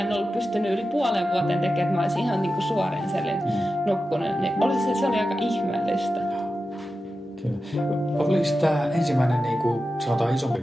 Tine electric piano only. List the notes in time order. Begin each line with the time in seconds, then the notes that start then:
Already playing: G3 D4 A4 A#4 F5
1.40 D3 D4 F4
1.45 C5 F5
4.56 G3 D4 G4
4.61 A#4 F5
7.72 D3 D4 F4
7.77 C5 F5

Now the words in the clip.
en ollut pystynyt yli puolen vuoteen tekemään, että mä olisin ihan niin kuin suorin selin mm. nukkunut, niin oli se, se oli aika ihmeellistä. Kyllä. Oliko tämä ensimmäinen niin kuin, sanotaan isompi